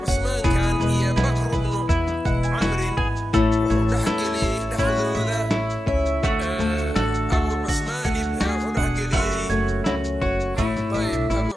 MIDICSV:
0, 0, Header, 1, 6, 480
1, 0, Start_track
1, 0, Key_signature, 3, "major"
1, 0, Tempo, 724638
1, 293, Time_signature, 4, 2, 24, 8
1, 7628, End_track
2, 0, Start_track
2, 0, Title_t, "Mandolin"
2, 0, Program_c, 0, 25
2, 0, Note_on_c, 0, 57, 100
2, 0, Note_on_c, 0, 66, 75
2, 0, Note_on_c, 0, 73, 63
2, 53, Note_on_c, 0, 78, 77
2, 290, Note_off_c, 0, 57, 0
2, 292, Note_on_c, 0, 59, 96
2, 341, Note_off_c, 0, 78, 0
2, 342, Note_off_c, 0, 73, 0
2, 343, Note_off_c, 0, 66, 0
2, 534, Note_on_c, 0, 71, 61
2, 768, Note_on_c, 0, 64, 68
2, 1001, Note_off_c, 0, 71, 0
2, 1009, Note_on_c, 0, 71, 58
2, 1252, Note_off_c, 0, 64, 0
2, 1255, Note_on_c, 0, 64, 65
2, 1492, Note_on_c, 0, 78, 68
2, 1612, Note_off_c, 0, 78, 0
2, 1612, Note_on_c, 0, 80, 49
2, 1725, Note_off_c, 0, 71, 0
2, 1733, Note_on_c, 0, 71, 63
2, 1963, Note_off_c, 0, 80, 0
2, 1971, Note_on_c, 0, 80, 75
2, 2208, Note_off_c, 0, 59, 0
2, 2210, Note_on_c, 0, 57, 101
2, 2259, Note_off_c, 0, 80, 0
2, 2260, Note_off_c, 0, 71, 0
2, 2450, Note_on_c, 0, 73, 70
2, 2685, Note_off_c, 0, 64, 0
2, 2688, Note_on_c, 0, 64, 65
2, 2925, Note_off_c, 0, 73, 0
2, 2933, Note_on_c, 0, 73, 60
2, 3164, Note_off_c, 0, 64, 0
2, 3172, Note_on_c, 0, 64, 75
2, 3409, Note_on_c, 0, 76, 84
2, 3639, Note_off_c, 0, 73, 0
2, 3647, Note_on_c, 0, 73, 64
2, 3885, Note_off_c, 0, 76, 0
2, 3893, Note_on_c, 0, 76, 78
2, 4134, Note_off_c, 0, 57, 0
2, 4137, Note_on_c, 0, 57, 106
2, 4176, Note_off_c, 0, 73, 0
2, 4179, Note_off_c, 0, 64, 0
2, 4180, Note_off_c, 0, 76, 0
2, 4374, Note_on_c, 0, 69, 66
2, 4613, Note_on_c, 0, 66, 70
2, 4849, Note_off_c, 0, 66, 0
2, 4852, Note_off_c, 0, 69, 0
2, 4852, Note_on_c, 0, 69, 60
2, 5091, Note_off_c, 0, 69, 0
2, 5094, Note_on_c, 0, 66, 74
2, 5331, Note_on_c, 0, 78, 71
2, 5800, Note_off_c, 0, 78, 0
2, 5808, Note_on_c, 0, 78, 80
2, 6046, Note_off_c, 0, 57, 0
2, 6049, Note_on_c, 0, 57, 99
2, 6097, Note_off_c, 0, 78, 0
2, 6099, Note_off_c, 0, 66, 0
2, 6290, Note_on_c, 0, 73, 67
2, 6531, Note_off_c, 0, 73, 0
2, 6534, Note_on_c, 0, 66, 66
2, 6768, Note_on_c, 0, 73, 69
2, 7002, Note_off_c, 0, 57, 0
2, 7010, Note_on_c, 0, 57, 86
2, 7057, Note_off_c, 0, 73, 0
2, 7060, Note_off_c, 0, 66, 0
2, 7248, Note_on_c, 0, 76, 72
2, 7487, Note_on_c, 0, 73, 59
2, 7628, Note_off_c, 0, 57, 0
2, 7628, Note_off_c, 0, 73, 0
2, 7628, Note_off_c, 0, 76, 0
2, 7628, End_track
3, 0, Start_track
3, 0, Title_t, "Pedal steel guitar"
3, 0, Program_c, 1, 26
3, 294, Note_on_c, 1, 68, 100
3, 1252, Note_on_c, 1, 64, 106
3, 1282, Note_off_c, 1, 68, 0
3, 1705, Note_off_c, 1, 64, 0
3, 1729, Note_on_c, 1, 66, 92
3, 1954, Note_off_c, 1, 66, 0
3, 1968, Note_on_c, 1, 68, 122
3, 2033, Note_off_c, 1, 68, 0
3, 2212, Note_on_c, 1, 69, 105
3, 2665, Note_off_c, 1, 69, 0
3, 2691, Note_on_c, 1, 69, 107
3, 3174, Note_on_c, 1, 66, 110
3, 3185, Note_off_c, 1, 69, 0
3, 3512, Note_off_c, 1, 66, 0
3, 3512, Note_on_c, 1, 64, 110
3, 3626, Note_off_c, 1, 64, 0
3, 3649, Note_on_c, 1, 64, 94
3, 4129, Note_off_c, 1, 64, 0
3, 4131, Note_on_c, 1, 66, 96
3, 4584, Note_off_c, 1, 66, 0
3, 4608, Note_on_c, 1, 69, 116
3, 5564, Note_off_c, 1, 69, 0
3, 5567, Note_on_c, 1, 68, 97
3, 6022, Note_off_c, 1, 68, 0
3, 6044, Note_on_c, 1, 66, 95
3, 6500, Note_off_c, 1, 66, 0
3, 6520, Note_on_c, 1, 64, 94
3, 6586, Note_off_c, 1, 64, 0
3, 6766, Note_on_c, 1, 66, 96
3, 6991, Note_off_c, 1, 66, 0
3, 6999, Note_on_c, 1, 64, 81
3, 7337, Note_off_c, 1, 64, 0
3, 7337, Note_on_c, 1, 62, 81
3, 7458, Note_off_c, 1, 62, 0
3, 7485, Note_on_c, 1, 64, 77
3, 7628, Note_off_c, 1, 64, 0
3, 7628, End_track
4, 0, Start_track
4, 0, Title_t, "Nylon-string guitar"
4, 0, Program_c, 2, 24
4, 0, Note_on_c, 2, 42, 87
4, 0, Note_on_c, 2, 57, 63
4, 0, Note_on_c, 2, 66, 75
4, 51, Note_on_c, 2, 61, 67
4, 292, Note_off_c, 2, 42, 0
4, 295, Note_off_c, 2, 66, 0
4, 295, Note_on_c, 2, 40, 86
4, 299, Note_on_c, 2, 64, 70
4, 340, Note_off_c, 2, 57, 0
4, 340, Note_off_c, 2, 61, 0
4, 534, Note_on_c, 2, 56, 75
4, 775, Note_on_c, 2, 59, 62
4, 1013, Note_off_c, 2, 64, 0
4, 1016, Note_on_c, 2, 64, 80
4, 1245, Note_off_c, 2, 59, 0
4, 1253, Note_on_c, 2, 59, 65
4, 1483, Note_off_c, 2, 56, 0
4, 1491, Note_on_c, 2, 56, 69
4, 1725, Note_off_c, 2, 64, 0
4, 1728, Note_on_c, 2, 64, 79
4, 1960, Note_off_c, 2, 59, 0
4, 1968, Note_on_c, 2, 59, 65
4, 2206, Note_on_c, 2, 45, 93
4, 2207, Note_off_c, 2, 64, 0
4, 2210, Note_on_c, 2, 64, 83
4, 2213, Note_off_c, 2, 40, 0
4, 2258, Note_off_c, 2, 59, 0
4, 2259, Note_off_c, 2, 56, 0
4, 2450, Note_on_c, 2, 57, 70
4, 2690, Note_on_c, 2, 59, 65
4, 2812, Note_off_c, 2, 59, 0
4, 2812, Note_on_c, 2, 61, 62
4, 2922, Note_off_c, 2, 64, 0
4, 2930, Note_on_c, 2, 64, 73
4, 3161, Note_off_c, 2, 61, 0
4, 3169, Note_on_c, 2, 61, 72
4, 3411, Note_off_c, 2, 57, 0
4, 3414, Note_on_c, 2, 57, 57
4, 3639, Note_off_c, 2, 64, 0
4, 3647, Note_on_c, 2, 64, 75
4, 3875, Note_off_c, 2, 61, 0
4, 3883, Note_on_c, 2, 61, 72
4, 4125, Note_off_c, 2, 64, 0
4, 4125, Note_on_c, 2, 50, 91
4, 4128, Note_off_c, 2, 45, 0
4, 4128, Note_on_c, 2, 66, 84
4, 4175, Note_off_c, 2, 61, 0
4, 4360, Note_off_c, 2, 57, 0
4, 4363, Note_on_c, 2, 57, 76
4, 4608, Note_on_c, 2, 62, 67
4, 4847, Note_off_c, 2, 66, 0
4, 4849, Note_on_c, 2, 66, 66
4, 5081, Note_off_c, 2, 62, 0
4, 5089, Note_on_c, 2, 62, 72
4, 5326, Note_off_c, 2, 57, 0
4, 5329, Note_on_c, 2, 57, 64
4, 5565, Note_off_c, 2, 66, 0
4, 5568, Note_on_c, 2, 66, 78
4, 5802, Note_off_c, 2, 62, 0
4, 5810, Note_on_c, 2, 62, 70
4, 6046, Note_off_c, 2, 50, 0
4, 6048, Note_off_c, 2, 66, 0
4, 6052, Note_on_c, 2, 42, 91
4, 6055, Note_on_c, 2, 66, 74
4, 6097, Note_off_c, 2, 62, 0
4, 6294, Note_off_c, 2, 57, 0
4, 6297, Note_on_c, 2, 57, 78
4, 6535, Note_on_c, 2, 61, 71
4, 6763, Note_off_c, 2, 66, 0
4, 6771, Note_on_c, 2, 66, 81
4, 7010, Note_off_c, 2, 42, 0
4, 7012, Note_on_c, 2, 45, 82
4, 7058, Note_off_c, 2, 66, 0
4, 7060, Note_off_c, 2, 61, 0
4, 7061, Note_off_c, 2, 57, 0
4, 7251, Note_on_c, 2, 57, 60
4, 7491, Note_on_c, 2, 64, 82
4, 7628, Note_off_c, 2, 45, 0
4, 7628, Note_off_c, 2, 57, 0
4, 7628, Note_off_c, 2, 64, 0
4, 7628, End_track
5, 0, Start_track
5, 0, Title_t, "Upright bass"
5, 0, Program_c, 3, 32
5, 52, Note_on_c, 3, 30, 98
5, 249, Note_off_c, 3, 30, 0
5, 295, Note_on_c, 3, 28, 113
5, 491, Note_off_c, 3, 28, 0
5, 529, Note_on_c, 3, 28, 114
5, 727, Note_off_c, 3, 28, 0
5, 770, Note_on_c, 3, 35, 97
5, 968, Note_off_c, 3, 35, 0
5, 1011, Note_on_c, 3, 35, 87
5, 1208, Note_off_c, 3, 35, 0
5, 1253, Note_on_c, 3, 40, 102
5, 1449, Note_off_c, 3, 40, 0
5, 1494, Note_on_c, 3, 28, 98
5, 1690, Note_off_c, 3, 28, 0
5, 1726, Note_on_c, 3, 28, 98
5, 1925, Note_off_c, 3, 28, 0
5, 1970, Note_on_c, 3, 32, 93
5, 2167, Note_off_c, 3, 32, 0
5, 2211, Note_on_c, 3, 33, 116
5, 2408, Note_off_c, 3, 33, 0
5, 2452, Note_on_c, 3, 33, 125
5, 2649, Note_off_c, 3, 33, 0
5, 2691, Note_on_c, 3, 40, 91
5, 2888, Note_off_c, 3, 40, 0
5, 2929, Note_on_c, 3, 33, 88
5, 3126, Note_off_c, 3, 33, 0
5, 3172, Note_on_c, 3, 45, 101
5, 3368, Note_off_c, 3, 45, 0
5, 3412, Note_on_c, 3, 33, 109
5, 3805, Note_off_c, 3, 33, 0
5, 3890, Note_on_c, 3, 37, 95
5, 4087, Note_off_c, 3, 37, 0
5, 4131, Note_on_c, 3, 38, 115
5, 4327, Note_off_c, 3, 38, 0
5, 4366, Note_on_c, 3, 38, 119
5, 4564, Note_off_c, 3, 38, 0
5, 4610, Note_on_c, 3, 33, 98
5, 4807, Note_off_c, 3, 33, 0
5, 4848, Note_on_c, 3, 38, 94
5, 5045, Note_off_c, 3, 38, 0
5, 5090, Note_on_c, 3, 50, 92
5, 5287, Note_off_c, 3, 50, 0
5, 5330, Note_on_c, 3, 38, 95
5, 5526, Note_off_c, 3, 38, 0
5, 5571, Note_on_c, 3, 38, 102
5, 5767, Note_off_c, 3, 38, 0
5, 5810, Note_on_c, 3, 28, 99
5, 6048, Note_off_c, 3, 28, 0
5, 6048, Note_on_c, 3, 30, 126
5, 6245, Note_off_c, 3, 30, 0
5, 6289, Note_on_c, 3, 30, 110
5, 6486, Note_off_c, 3, 30, 0
5, 6530, Note_on_c, 3, 37, 87
5, 6726, Note_off_c, 3, 37, 0
5, 6769, Note_on_c, 3, 30, 89
5, 6966, Note_off_c, 3, 30, 0
5, 7007, Note_on_c, 3, 33, 107
5, 7106, Note_off_c, 3, 33, 0
5, 7130, Note_on_c, 3, 32, 85
5, 7228, Note_off_c, 3, 32, 0
5, 7248, Note_on_c, 3, 33, 95
5, 7347, Note_off_c, 3, 33, 0
5, 7364, Note_on_c, 3, 35, 92
5, 7465, Note_off_c, 3, 35, 0
5, 7485, Note_on_c, 3, 33, 102
5, 7585, Note_off_c, 3, 33, 0
5, 7628, End_track
6, 0, Start_track
6, 0, Title_t, "Drums"
6, 51, Note_on_c, 9, 82, 57
6, 52, Note_on_c, 9, 36, 108
6, 117, Note_off_c, 9, 82, 0
6, 118, Note_off_c, 9, 36, 0
6, 176, Note_on_c, 9, 82, 53
6, 242, Note_off_c, 9, 82, 0
6, 293, Note_on_c, 9, 36, 127
6, 294, Note_on_c, 9, 82, 93
6, 360, Note_off_c, 9, 36, 0
6, 360, Note_off_c, 9, 82, 0
6, 414, Note_on_c, 9, 82, 61
6, 480, Note_off_c, 9, 82, 0
6, 536, Note_on_c, 9, 82, 61
6, 603, Note_off_c, 9, 82, 0
6, 656, Note_on_c, 9, 82, 55
6, 722, Note_off_c, 9, 82, 0
6, 775, Note_on_c, 9, 82, 81
6, 778, Note_on_c, 9, 38, 113
6, 841, Note_off_c, 9, 82, 0
6, 844, Note_off_c, 9, 38, 0
6, 898, Note_on_c, 9, 82, 63
6, 964, Note_off_c, 9, 82, 0
6, 1012, Note_on_c, 9, 36, 97
6, 1016, Note_on_c, 9, 82, 49
6, 1078, Note_off_c, 9, 36, 0
6, 1082, Note_off_c, 9, 82, 0
6, 1137, Note_on_c, 9, 82, 47
6, 1203, Note_off_c, 9, 82, 0
6, 1253, Note_on_c, 9, 36, 92
6, 1257, Note_on_c, 9, 82, 84
6, 1320, Note_off_c, 9, 36, 0
6, 1323, Note_off_c, 9, 82, 0
6, 1374, Note_on_c, 9, 38, 40
6, 1374, Note_on_c, 9, 82, 54
6, 1440, Note_off_c, 9, 82, 0
6, 1441, Note_off_c, 9, 38, 0
6, 1494, Note_on_c, 9, 36, 102
6, 1496, Note_on_c, 9, 82, 46
6, 1560, Note_off_c, 9, 36, 0
6, 1562, Note_off_c, 9, 82, 0
6, 1614, Note_on_c, 9, 82, 63
6, 1680, Note_off_c, 9, 82, 0
6, 1734, Note_on_c, 9, 82, 90
6, 1735, Note_on_c, 9, 38, 127
6, 1800, Note_off_c, 9, 82, 0
6, 1801, Note_off_c, 9, 38, 0
6, 1860, Note_on_c, 9, 82, 56
6, 1926, Note_off_c, 9, 82, 0
6, 1971, Note_on_c, 9, 36, 101
6, 2037, Note_off_c, 9, 36, 0
6, 2096, Note_on_c, 9, 82, 62
6, 2162, Note_off_c, 9, 82, 0
6, 2211, Note_on_c, 9, 36, 127
6, 2211, Note_on_c, 9, 82, 90
6, 2277, Note_off_c, 9, 36, 0
6, 2277, Note_off_c, 9, 82, 0
6, 2332, Note_on_c, 9, 82, 62
6, 2398, Note_off_c, 9, 82, 0
6, 2455, Note_on_c, 9, 82, 66
6, 2522, Note_off_c, 9, 82, 0
6, 2575, Note_on_c, 9, 82, 54
6, 2641, Note_off_c, 9, 82, 0
6, 2692, Note_on_c, 9, 82, 82
6, 2695, Note_on_c, 9, 38, 123
6, 2758, Note_off_c, 9, 82, 0
6, 2761, Note_off_c, 9, 38, 0
6, 2813, Note_on_c, 9, 82, 65
6, 2880, Note_off_c, 9, 82, 0
6, 2928, Note_on_c, 9, 36, 96
6, 2932, Note_on_c, 9, 82, 51
6, 2995, Note_off_c, 9, 36, 0
6, 2999, Note_off_c, 9, 82, 0
6, 3049, Note_on_c, 9, 82, 52
6, 3115, Note_off_c, 9, 82, 0
6, 3170, Note_on_c, 9, 36, 98
6, 3170, Note_on_c, 9, 82, 80
6, 3236, Note_off_c, 9, 36, 0
6, 3236, Note_off_c, 9, 82, 0
6, 3290, Note_on_c, 9, 38, 37
6, 3290, Note_on_c, 9, 82, 49
6, 3356, Note_off_c, 9, 82, 0
6, 3357, Note_off_c, 9, 38, 0
6, 3413, Note_on_c, 9, 82, 52
6, 3480, Note_off_c, 9, 82, 0
6, 3527, Note_on_c, 9, 82, 57
6, 3593, Note_off_c, 9, 82, 0
6, 3647, Note_on_c, 9, 82, 88
6, 3648, Note_on_c, 9, 38, 127
6, 3713, Note_off_c, 9, 82, 0
6, 3715, Note_off_c, 9, 38, 0
6, 3776, Note_on_c, 9, 82, 55
6, 3842, Note_off_c, 9, 82, 0
6, 3889, Note_on_c, 9, 36, 101
6, 3956, Note_off_c, 9, 36, 0
6, 4013, Note_on_c, 9, 82, 59
6, 4079, Note_off_c, 9, 82, 0
6, 4130, Note_on_c, 9, 36, 127
6, 4130, Note_on_c, 9, 82, 81
6, 4196, Note_off_c, 9, 36, 0
6, 4197, Note_off_c, 9, 82, 0
6, 4250, Note_on_c, 9, 82, 64
6, 4316, Note_off_c, 9, 82, 0
6, 4371, Note_on_c, 9, 82, 61
6, 4437, Note_off_c, 9, 82, 0
6, 4492, Note_on_c, 9, 82, 50
6, 4559, Note_off_c, 9, 82, 0
6, 4608, Note_on_c, 9, 82, 79
6, 4611, Note_on_c, 9, 38, 117
6, 4674, Note_off_c, 9, 82, 0
6, 4678, Note_off_c, 9, 38, 0
6, 4731, Note_on_c, 9, 82, 62
6, 4797, Note_off_c, 9, 82, 0
6, 4847, Note_on_c, 9, 82, 52
6, 4848, Note_on_c, 9, 36, 108
6, 4913, Note_off_c, 9, 82, 0
6, 4915, Note_off_c, 9, 36, 0
6, 4970, Note_on_c, 9, 82, 50
6, 5036, Note_off_c, 9, 82, 0
6, 5090, Note_on_c, 9, 36, 100
6, 5090, Note_on_c, 9, 82, 86
6, 5156, Note_off_c, 9, 82, 0
6, 5157, Note_off_c, 9, 36, 0
6, 5209, Note_on_c, 9, 38, 39
6, 5209, Note_on_c, 9, 82, 51
6, 5275, Note_off_c, 9, 82, 0
6, 5276, Note_off_c, 9, 38, 0
6, 5330, Note_on_c, 9, 82, 51
6, 5331, Note_on_c, 9, 36, 103
6, 5396, Note_off_c, 9, 82, 0
6, 5398, Note_off_c, 9, 36, 0
6, 5449, Note_on_c, 9, 82, 69
6, 5516, Note_off_c, 9, 82, 0
6, 5567, Note_on_c, 9, 82, 89
6, 5569, Note_on_c, 9, 38, 127
6, 5634, Note_off_c, 9, 82, 0
6, 5635, Note_off_c, 9, 38, 0
6, 5696, Note_on_c, 9, 82, 51
6, 5762, Note_off_c, 9, 82, 0
6, 5810, Note_on_c, 9, 36, 107
6, 5876, Note_off_c, 9, 36, 0
6, 5930, Note_on_c, 9, 82, 59
6, 5996, Note_off_c, 9, 82, 0
6, 6046, Note_on_c, 9, 82, 95
6, 6049, Note_on_c, 9, 36, 127
6, 6112, Note_off_c, 9, 82, 0
6, 6115, Note_off_c, 9, 36, 0
6, 6168, Note_on_c, 9, 82, 59
6, 6234, Note_off_c, 9, 82, 0
6, 6294, Note_on_c, 9, 82, 60
6, 6360, Note_off_c, 9, 82, 0
6, 6412, Note_on_c, 9, 82, 51
6, 6478, Note_off_c, 9, 82, 0
6, 6529, Note_on_c, 9, 82, 81
6, 6533, Note_on_c, 9, 38, 118
6, 6596, Note_off_c, 9, 82, 0
6, 6599, Note_off_c, 9, 38, 0
6, 6653, Note_on_c, 9, 82, 67
6, 6719, Note_off_c, 9, 82, 0
6, 6767, Note_on_c, 9, 36, 96
6, 6834, Note_off_c, 9, 36, 0
6, 6890, Note_on_c, 9, 82, 49
6, 6957, Note_off_c, 9, 82, 0
6, 7008, Note_on_c, 9, 82, 83
6, 7009, Note_on_c, 9, 36, 93
6, 7074, Note_off_c, 9, 82, 0
6, 7075, Note_off_c, 9, 36, 0
6, 7132, Note_on_c, 9, 82, 46
6, 7133, Note_on_c, 9, 38, 41
6, 7198, Note_off_c, 9, 82, 0
6, 7199, Note_off_c, 9, 38, 0
6, 7252, Note_on_c, 9, 82, 51
6, 7318, Note_off_c, 9, 82, 0
6, 7370, Note_on_c, 9, 82, 66
6, 7436, Note_off_c, 9, 82, 0
6, 7489, Note_on_c, 9, 82, 87
6, 7555, Note_off_c, 9, 82, 0
6, 7628, End_track
0, 0, End_of_file